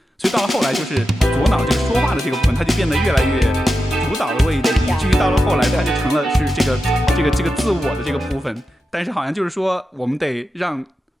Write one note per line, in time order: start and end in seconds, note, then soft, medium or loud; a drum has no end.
0.24 snare medium
0.37 snare medium
0.49 snare medium
0.62 snare medium
0.73 snare medium
0.97 mid tom medium
1.09 mid tom medium
1.21 1.39 A1 medium
1.21 3.13 C4 medium
1.21 1.41 C4 medium
1.21 3.13 E4 medium
1.21 3.13 G4 medium
1.21 1.33 G4 medium
1.21 3.14 B4 medium
1.21 1.33 B4 medium
1.21 kick loud
1.21 closed hi-hat loud
1.34 muted clean electric guitar stroke soft
1.34 closed hi-hat soft
1.46 1.64 A1 medium
1.46 muted clean electric guitar stroke soft
1.46 kick medium
1.46 closed hi-hat medium
1.58 1.69 C4 soft
1.58 1.69 G4 soft
1.58 1.71 C5 medium
1.58 closed hi-hat soft
1.70 1.88 C2 medium
1.70 muted clean electric guitar stroke soft
1.70 snare loud
1.82 muted clean electric guitar stroke soft
1.94 2.12 B1 medium
1.94 2.14 C4 medium
1.94 2.07 G4 medium
1.94 2.06 B4 medium
1.94 closed hi-hat medium
2.08 muted clean electric guitar stroke soft
2.08 closed hi-hat soft
2.19 muted clean electric guitar stroke soft
2.19 closed hi-hat medium
2.32 2.43 C4 soft
2.32 2.44 G4 medium
2.32 2.44 B4 medium
2.32 snare soft
2.43 2.62 G1 medium
2.43 muted clean electric guitar stroke soft
2.43 kick medium
2.43 closed hi-hat medium
2.56 muted clean electric guitar stroke soft
2.56 closed hi-hat soft
2.68 2.86 A1 medium
2.68 snare medium
2.81 muted clean electric guitar stroke soft
2.92 3.11 E1 medium
2.92 3.12 C4 medium
2.92 3.05 G4 medium
2.92 3.04 B4 medium
2.92 closed hi-hat medium
3.05 muted clean electric guitar stroke soft
3.05 closed hi-hat soft
3.16 3.35 F1 loud
3.16 5.08 C4 medium
3.16 5.09 D#4 medium
3.16 3.37 D#4 medium
3.16 5.09 G4 medium
3.16 3.29 G4 medium
3.16 5.09 A4 medium
3.16 3.29 A4 medium
3.16 kick loud
3.16 closed hi-hat loud
3.30 muted clean electric guitar stroke medium
3.42 3.59 F1 medium
3.42 muted clean electric guitar stroke soft
3.42 kick medium
3.42 closed hi-hat medium
3.54 3.66 D#4 soft
3.54 3.66 G4 soft
3.54 3.67 A4 medium
3.54 closed hi-hat medium
3.66 3.91 G1 medium
3.66 muted clean electric guitar stroke soft
3.66 snare loud
3.79 muted clean electric guitar stroke soft
3.91 4.08 F1 medium
3.91 4.10 D#4 medium
3.91 4.03 G4 medium
3.91 4.02 A4 medium
3.91 closed hi-hat medium
4.03 muted clean electric guitar stroke soft
4.03 closed hi-hat soft
4.15 muted clean electric guitar stroke soft
4.15 closed hi-hat medium
4.27 4.39 D#4 medium
4.27 4.39 G4 medium
4.27 4.39 A4 medium
4.27 closed hi-hat soft
4.39 4.57 G1 medium
4.39 muted clean electric guitar stroke soft
4.39 kick medium
4.39 closed hi-hat medium
4.51 muted clean electric guitar stroke soft
4.51 closed hi-hat soft
4.64 4.83 D#4 medium
4.64 4.76 G4 medium
4.64 4.75 A4 medium
4.64 snare medium
4.76 4.85 F1 medium
4.76 muted clean electric guitar stroke soft
4.76 kick medium
4.88 4.97 F1 medium
4.88 muted clean electric guitar stroke soft
4.88 closed hi-hat medium
5.00 5.10 F#1 medium
5.00 5.12 D#4 soft
5.00 5.13 G4 soft
5.00 5.12 A4 medium
5.00 closed hi-hat soft
5.12 5.30 G1 loud
5.12 7.04 B3 medium
5.12 5.32 B3 medium
5.12 7.04 D4 medium
5.12 5.25 F#4 medium
5.12 7.05 F#4 medium
5.12 5.24 A4 medium
5.12 7.05 A4 medium
5.12 kick loud
5.12 closed hi-hat loud
5.25 muted clean electric guitar stroke soft
5.37 5.55 G1 loud
5.37 muted clean electric guitar stroke soft
5.37 kick medium
5.37 closed hi-hat medium
5.50 5.61 B3 soft
5.50 5.61 F#4 soft
5.50 5.62 B4 soft
5.50 closed hi-hat soft
5.62 5.87 B1 medium
5.62 muted clean electric guitar stroke soft
5.62 snare loud
5.73 muted clean electric guitar stroke soft
5.73 closed hi-hat soft
5.86 6.04 A1 medium
5.86 6.06 B3 medium
5.86 5.98 F#4 medium
5.86 5.97 A4 medium
5.86 closed hi-hat medium
5.99 muted clean electric guitar stroke soft
5.99 closed hi-hat soft
6.10 muted clean electric guitar stroke soft
6.10 closed hi-hat medium
6.23 6.34 B3 medium
6.23 6.35 F#4 medium
6.23 6.35 A4 medium
6.35 6.53 F#1 medium
6.35 muted clean electric guitar stroke soft
6.35 kick medium
6.35 closed hi-hat medium
6.47 muted clean electric guitar stroke soft
6.47 snare soft
6.47 closed hi-hat soft
6.60 6.78 G1 medium
6.60 snare loud
6.72 muted clean electric guitar stroke soft
6.84 7.02 A#1 medium
6.84 7.04 B3 medium
6.84 6.96 F#4 medium
6.84 6.95 A4 loud
6.84 closed hi-hat medium
6.96 muted clean electric guitar stroke soft
6.96 closed hi-hat soft
7.07 7.26 B1 loud
7.07 8.04 C#4 medium
7.07 8.04 D4 medium
7.07 7.28 D4 medium
7.07 8.05 F4 medium
7.07 7.21 F4 medium
7.07 7.57 A4 medium
7.07 7.20 A4 medium
7.07 kick loud
7.07 closed hi-hat loud
7.21 muted clean electric guitar stroke soft
7.33 7.51 B1 medium
7.33 muted clean electric guitar stroke soft
7.33 kick medium
7.33 closed hi-hat medium
7.46 7.57 D4 soft
7.46 7.57 F4 medium
7.46 7.58 A4 medium
7.46 closed hi-hat medium
7.57 7.76 C#2 medium
7.57 7.81 D5 medium
7.57 muted clean electric guitar stroke soft
7.57 snare loud
7.70 muted clean electric guitar stroke soft
7.81 8.00 B1 medium
7.81 8.02 D4 medium
7.81 7.94 F4 medium
7.81 8.28 A4 medium
7.81 7.93 A4 medium
7.81 closed hi-hat medium
7.95 muted clean electric guitar stroke soft
7.95 closed hi-hat soft
8.05 8.31 E2 loud
8.05 9.02 C4 medium
8.05 9.02 D4 medium
8.05 9.03 G#4 medium
8.05 9.03 B4 medium
8.05 muted clean electric guitar stroke soft
8.05 closed hi-hat medium
8.19 8.30 C4 medium
8.19 8.31 D4 medium
8.19 8.31 G#4 medium
8.19 snare soft
8.31 8.49 D2 medium
8.31 muted clean electric guitar stroke soft
8.31 kick medium
8.31 closed hi-hat medium
8.43 muted clean electric guitar stroke soft
8.43 snare soft
8.43 closed hi-hat soft
8.56 8.75 C4 medium
8.56 8.68 D4 medium
8.56 8.68 G#4 medium
8.56 8.79 E5 medium
8.56 snare loud
8.68 8.77 D2 medium
8.68 muted clean electric guitar stroke soft
8.68 kick medium
8.80 8.89 D2 medium
8.80 9.03 A5 medium
8.80 muted clean electric guitar stroke soft
8.80 closed hi-hat medium
8.92 9.01 D#2 medium
8.92 9.09 C4 soft
8.92 9.08 D4 soft
8.92 9.08 G#4 soft
8.92 closed hi-hat soft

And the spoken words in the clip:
所以到了后来就是左脑这个说话的这个部分，他就变得越来越主导的位置，以至于到了后来他就成了是这个这个这个自我的这个部分。但是好像就是说，我们得让。